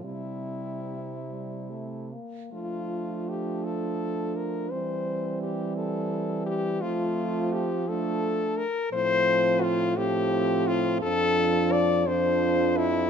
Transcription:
<<
  \new Staff \with { instrumentName = "French horn" } { \time 6/8 \key f \major \tempo 4. = 57 e'2~ e'8 r8 | f'4 g'8 a'4 bes'8 | c''4 g'8 a'4 g'8 | f'4 g'8 a'4 bes'8 |
c''4 f'8 g'4 f'8 | \key d \dorian a'4 d''8 c''4 e'8 | }
  \new Staff \with { instrumentName = "French horn" } { \time 6/8 \key f \major c'2~ c'8 r8 | d'2. | c'2. | c'4. d'4 r8 |
c'4. c'4. | \key d \dorian d'4. d'4. | }
  \new Staff \with { instrumentName = "French horn" } { \clef bass \time 6/8 \key f \major g4. g8 a8 bes8 | a2. | g2. | a4. a4 r8 |
f4. f4. | \key d \dorian f4. f4. | }
  \new Staff \with { instrumentName = "French horn" } { \clef bass \time 6/8 \key f \major c2~ c8 r8 | f2. | e2. | f2~ f8 r8 |
a,2. | \key d \dorian f,2. | }
>>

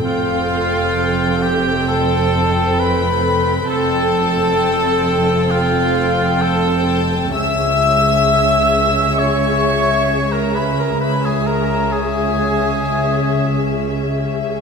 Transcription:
<<
  \new Staff \with { instrumentName = "Violin section" } { \time 4/4 \key f \lydian \tempo 4 = 66 f''4. g''8 a''4 b''4 | a''2 f''4 a''4 | e'''2 cis'''4~ cis'''16 bes''16 b''16 bes''16 | b''16 gis''16 bes''8 gis''2 r4 | }
  \new Staff \with { instrumentName = "Violin section" } { \time 4/4 \key f \lydian g''1 | g''1 | e''1 | e''1 | }
  \new Staff \with { instrumentName = "Cor anglais" } { \time 4/4 \key f \lydian f'4. g'8 a'4 b'4 | a'2 f'4 a'8. r16 | e''2 cis''4~ cis''16 bes'16 b'16 bes'16 | b'16 gis'16 bes'8 gis'2 r4 | }
  \new Staff \with { instrumentName = "Viola section" } { \time 4/4 \key f \lydian <c' a'>1 | <c' a'>1 | <cis' gis'>1 | <cis' gis'>1 | }
  \new Staff \with { instrumentName = "Cello section" } { \clef bass \time 4/4 \key f \lydian f,1 | f,1 | cis,1 | cis,1 | }
  \new Staff \with { instrumentName = "Double bass section" } { \clef bass \time 4/4 \key f \lydian f,,1 | f,,1 | cis,1 | cis,1 | }
>>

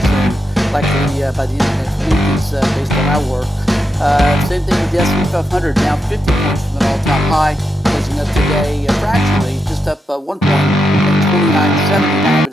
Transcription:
<<
  \new Staff \with { instrumentName = "Distorted electric guitar" } { \clef bass \time 4/4 \key c \dorian \tempo 4 = 115 <g, d g>8 r4 <g, d g>8 r2 | <g, d g>8 r4 <g, d g>8 r2 | <g, d g>8 r4 <g, d g>8 r2 | <g, d g>8 r4 <g, d g>8 r2 |
<g, d g>8 r4 <g, d g>8 r2 | <g, d g>8 <d g>8 <g, d g>8 <d g>8 <g, d g>8 <d g>8 <g, d g>8 <ees bes ees'>8 | }
  \new Staff \with { instrumentName = "Picked electric bass" } { \clef bass \time 4/4 \key c \dorian g,,8 g,,8 g,,8 g,,8 g,,8 g,,8 g,,8 g,,8 | g,,8 g,,8 g,,8 g,,8 g,,8 g,,8 g,,8 g,,8 | g,,8 g,,8 g,,8 g,,8 g,,8 g,,8 g,,8 g,,8 | g,,8 g,,8 g,,8 g,,8 g,,8 g,,8 g,,8 g,,8 |
g,,8 g,,8 g,,8 g,,8 g,,8 g,,8 r4 | r1 | }
  \new DrumStaff \with { instrumentName = "Drums" } \drummode { \time 4/4 <hho bd>8 hho8 <hho sn>8 hho8 hho8 hho8 <hho sn>8 hho16 sn16 | <hho bd>8 hho8 <hho sn>8 hho8 hho8 hho8 <hho sn>8 hho16 sn16 | <hho bd>8 hho8 <hho sn>8 hho8 hho8 hho8 <hho sn>8 hho8 | <hho bd>8 hho8 <hho sn>8 hho8 hho8 hho8 <hho sn>8 hho16 sn16 |
<hho bd>8 hho8 <hho sn>8 hho8 hho8 hho8 r4 | r4 r4 r4 r4 | }
>>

